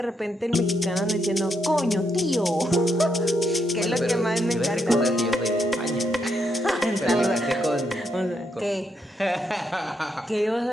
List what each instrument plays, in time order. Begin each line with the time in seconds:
0.53 fm electric piano F3 F4 G4 G#4, shaker
0.58 fm electric piano D#5
0.69 shaker
0.82 shaker
0.96 shaker
1.09 shaker
1.24 shaker
1.37 shaker
1.51 shaker
1.64 shaker
1.78 shaker
1.91 shaker
2.18 shaker
2.33 shaker
2.46 shaker
2.60 shaker
2.71 fm electric piano F3 F4 G4 G#4, shaker
2.76 fm electric piano A#4
2.87 shaker
3.00 shaker
3.15 shaker
3.28 shaker
3.42 shaker
3.55 shaker
3.69 shaker
3.82 shaker
3.96 shaker
4.09 shaker
4.37 shaker
4.51 shaker
4.64 shaker
4.78 shaker
4.89 fm electric piano A#3 F4 G#4 C5, shaker
4.94 fm electric piano D5
5.01 fm electric piano D#5
5.05 shaker
5.18 shaker
5.33 cross-stick, shaker
5.46 shaker
5.60 shaker
5.73 cross-stick, shaker
5.87 shaker
6.00 shaker
6.14 cross-stick, shaker
6.27 shaker
6.55 shaker
6.69 cross-stick, shaker
6.82 cross-stick, shaker
6.96 shaker
7.07 fm electric piano A#3 F4 G#4 C5, shaker
7.12 fm electric piano D#5
7.19 fm electric piano F5
7.23 shaker
7.36 shaker
7.51 cross-stick, shaker
7.64 shaker
7.78 shaker
7.91 cross-stick, shaker
8.06 shaker
8.61 fm electric piano G5 C6
8.74 fm electric piano F5 A#5
8.88 fm electric piano C5 G5
9.01 fm electric piano C5 F5
9.15 fm electric piano A#4 D#5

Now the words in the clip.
repente el mexicano anda diciendo, coño, tío, que es lo que más me encanta. recordar que yo soy de España. Pero me casé con, ¿Qué? ¿Qué ibas a